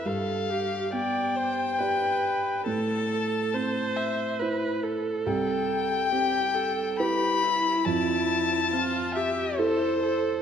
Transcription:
<<
  \new Staff \with { instrumentName = "Violin" } { \time 3/4 \key c \major \tempo 4 = 69 f''4 g''2 | a''4. e''8 r4 | g''2 b''4 | a''4. e''8 c''4 | }
  \new Staff \with { instrumentName = "Viola" } { \time 3/4 \key c \major a'8 g'8 d''8 c''8 b'4 | a'4 c''4 b'8 a'8~ | a'4 g'8 a'8 g'8 e'8~ | e'4 f'8 g'8 a'8 a'8 | }
  \new Staff \with { instrumentName = "Felt piano" } { \time 3/4 \key c \major g,4 b4 <g' d''>4 | a,4 c'4 <e' c''>4 | c,4 c'4 <e' b'>4 | f,4 c'4 <e' a'>4 | }
>>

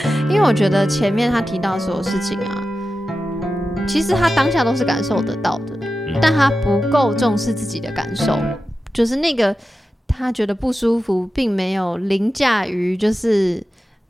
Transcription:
\new Staff \with { instrumentName = "Steel-string acoustic guitar" } { \time 12/8 \key a \dorian \tempo 4. = 59 << { <a c' fis' c''>8 a'8 c'2 b'8 b'2~ b'8 | e'16 g'16 cis''8 cis'4. g'8 g'8 cis''8 cis'4. g'8 | <a c' e' b'>8 r1 r4. | } \\ { d4. d8 e8 fis8 g4. e8 f8 g8 | a,4. a4. a,4. a4. | d8 r1 r4. | } >> }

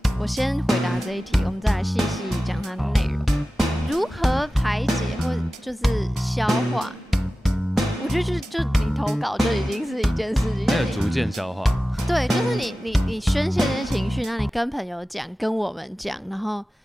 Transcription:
<<
  \new Staff \with { instrumentName = "Picked electric bass" } { \clef bass \time 9/8 \key b \dorian \tempo 4. = 62 b,,8 b,,8 b,8 r8 fis,16 r16 fis,8 gis,,16 r16 b,,8 r16 cis,16 | d,8 d16 r16 ees,8 r8 e,16 r16 b,,4 e,8 r8 | b,,8 b,,8 b,8 r8 fis,16 r16 fis,8 gis,,16 r16 b,,8 r16 cis,16 | d,8 d16 r16 cis,8 r8 e,16 r16 b,,4 e,8 r8 |
b,,8 b,,8 b,8 r8 fis,16 r16 fis,8 gis,,16 r16 b,,8 r16 cis,16 | }
  \new DrumStaff \with { instrumentName = "Drums" } \drummode { \time 9/8 <hh bd>8 hh8 <hh sn>8 hh8 <hh bd>8 <hh bd>8 <hh sn>8 <hh sn>8 hh8 | <hh bd>8 <hh bd sn>8 <hh sn>8 hh8 <hh bd sn>8 <hh bd>8 <hh sn>8 hh8 hh8 | <hh bd>8 hh8 <hh sn>8 hh8 <hh bd>8 <hh bd>8 <hh sn>8 hh8 hh8 | <hh bd>8 hh8 <hh sn>8 hh8 <hh bd>8 <hh bd sn>8 <hh sn>8 hh8 hh8 |
<hh bd>8 <hh sn>8 <hh sn>8 hh8 <hh bd>8 <hh bd>8 <hh sn>8 hh8 hh8 | }
>>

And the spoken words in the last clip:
我先回答这一题，我们再来细细讲它的内容。如何排解或就是消化？我觉得就是，就你投稿就已经是一件事情，还有逐渐消化。对， 就是你你你宣泄这些情绪，那你跟朋友讲，跟我们讲，然后